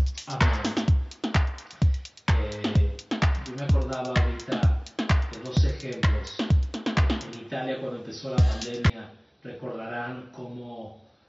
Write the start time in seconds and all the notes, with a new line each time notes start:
0.06 closed hi-hat, cabasa
0.18 open hi-hat
0.30 closed hi-hat, cabasa
0.41 kick, clap, closed hi-hat, cabasa
0.53 closed hi-hat, cabasa
0.65 snare, open hi-hat
0.77 snare, open hi-hat, cabasa
0.88 kick, closed hi-hat
1.11 closed hi-hat
1.24 snare, closed hi-hat
1.35 kick, clap, closed hi-hat
1.47 closed hi-hat
1.58 closed hi-hat
1.71 closed hi-hat
1.82 kick, closed hi-hat
1.94 closed hi-hat
2.05 closed hi-hat
2.17 closed hi-hat
2.29 kick, clap, closed hi-hat
2.52 closed hi-hat
2.64 snare, closed hi-hat
2.75 kick, closed hi-hat
2.99 closed hi-hat
3.11 snare, closed hi-hat
3.22 kick, clap, closed hi-hat
3.35 closed hi-hat
3.46 closed hi-hat
3.58 closed hi-hat
3.69 kick, closed hi-hat
3.82 closed hi-hat
3.93 closed hi-hat
4.05 closed hi-hat
4.16 kick, clap, closed hi-hat
4.40 closed hi-hat
4.52 snare, closed hi-hat
4.63 kick, closed hi-hat
4.86 closed hi-hat
4.99 snare, closed hi-hat
5.10 kick, clap, closed hi-hat
5.22 closed hi-hat
5.33 closed hi-hat
5.46 closed hi-hat
5.57 kick, closed hi-hat
5.69 closed hi-hat
5.80 closed hi-hat
5.92 closed hi-hat
6.04 kick, clap, closed hi-hat
6.27 closed hi-hat
6.39 snare, closed hi-hat
6.50 kick, closed hi-hat
6.63 closed hi-hat
6.74 snare, closed hi-hat
6.86 snare, closed hi-hat
6.97 kick, clap, closed hi-hat
7.10 snare, closed hi-hat
7.21 closed hi-hat
7.33 closed hi-hat
8.38 kick, closed hi-hat, crash, cabasa
8.51 cabasa
8.61 open hi-hat
8.74 closed hi-hat, cabasa
8.85 kick, clap, closed hi-hat, cabasa